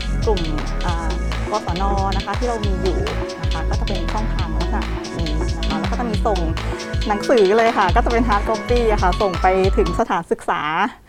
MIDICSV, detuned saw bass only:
0, 0, Header, 1, 2, 480
1, 0, Start_track
1, 0, Key_signature, 3, "minor"
1, 0, Tempo, 437956
1, 966, Time_signature, 4, 2, 24, 8
1, 10950, End_track
2, 0, Start_track
2, 0, Title_t, "Detuned saw bass"
2, 0, Program_c, 0, 39
2, 0, Note_on_c, 0, 30, 95
2, 391, Note_off_c, 0, 30, 0
2, 397, Note_on_c, 0, 26, 83
2, 953, Note_off_c, 0, 26, 0
2, 963, Note_on_c, 0, 33, 98
2, 1581, Note_off_c, 0, 33, 0
2, 1842, Note_on_c, 0, 33, 94
2, 2395, Note_off_c, 0, 33, 0
2, 2887, Note_on_c, 0, 33, 98
2, 3503, Note_off_c, 0, 33, 0
2, 3765, Note_on_c, 0, 33, 97
2, 4081, Note_off_c, 0, 33, 0
2, 4088, Note_on_c, 0, 28, 86
2, 4796, Note_off_c, 0, 28, 0
2, 4809, Note_on_c, 0, 33, 99
2, 5424, Note_off_c, 0, 33, 0
2, 5683, Note_on_c, 0, 33, 96
2, 6235, Note_off_c, 0, 33, 0
2, 6725, Note_on_c, 0, 33, 95
2, 7342, Note_off_c, 0, 33, 0
2, 7599, Note_on_c, 0, 33, 101
2, 7684, Note_off_c, 0, 33, 0
2, 8641, Note_on_c, 0, 32, 96
2, 9260, Note_off_c, 0, 32, 0
2, 9519, Note_on_c, 0, 30, 99
2, 10074, Note_off_c, 0, 30, 0
2, 10567, Note_on_c, 0, 32, 98
2, 10950, Note_off_c, 0, 32, 0
2, 10950, End_track
0, 0, End_of_file